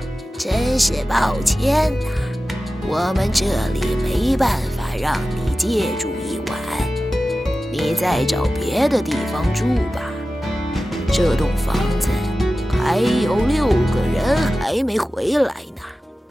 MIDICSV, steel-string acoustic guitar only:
0, 0, Header, 1, 2, 480
1, 0, Start_track
1, 0, Tempo, 660066
1, 372, Time_signature, 4, 2, 24, 8
1, 10659, End_track
2, 0, Start_track
2, 0, Title_t, "Steel-string acoustic guitar"
2, 0, Program_c, 0, 25
2, 0, Note_on_c, 0, 64, 65
2, 379, Note_on_c, 0, 68, 75
2, 390, Note_off_c, 0, 64, 0
2, 1069, Note_off_c, 0, 68, 0
2, 1099, Note_on_c, 0, 68, 74
2, 1329, Note_off_c, 0, 68, 0
2, 1331, Note_on_c, 0, 71, 88
2, 1806, Note_off_c, 0, 71, 0
2, 1815, Note_on_c, 0, 71, 88
2, 1880, Note_off_c, 0, 71, 0
2, 2050, Note_on_c, 0, 68, 85
2, 2277, Note_off_c, 0, 68, 0
2, 2292, Note_on_c, 0, 64, 86
2, 2768, Note_off_c, 0, 64, 0
2, 2771, Note_on_c, 0, 66, 88
2, 3723, Note_off_c, 0, 66, 0
2, 3731, Note_on_c, 0, 66, 87
2, 4211, Note_on_c, 0, 69, 96
2, 4231, Note_off_c, 0, 66, 0
2, 4933, Note_off_c, 0, 69, 0
2, 4941, Note_on_c, 0, 69, 100
2, 5177, Note_off_c, 0, 69, 0
2, 5180, Note_on_c, 0, 71, 117
2, 5404, Note_off_c, 0, 71, 0
2, 5420, Note_on_c, 0, 73, 92
2, 5661, Note_off_c, 0, 73, 0
2, 5664, Note_on_c, 0, 71, 91
2, 5887, Note_off_c, 0, 71, 0
2, 5897, Note_on_c, 0, 69, 94
2, 7309, Note_off_c, 0, 69, 0
2, 8067, Note_on_c, 0, 73, 110
2, 8294, Note_off_c, 0, 73, 0
2, 8297, Note_on_c, 0, 71, 90
2, 8362, Note_off_c, 0, 71, 0
2, 8538, Note_on_c, 0, 68, 99
2, 8987, Note_off_c, 0, 68, 0
2, 9019, Note_on_c, 0, 66, 105
2, 9084, Note_off_c, 0, 66, 0
2, 9258, Note_on_c, 0, 66, 91
2, 9735, Note_off_c, 0, 66, 0
2, 9738, Note_on_c, 0, 64, 81
2, 10659, Note_off_c, 0, 64, 0
2, 10659, End_track
0, 0, End_of_file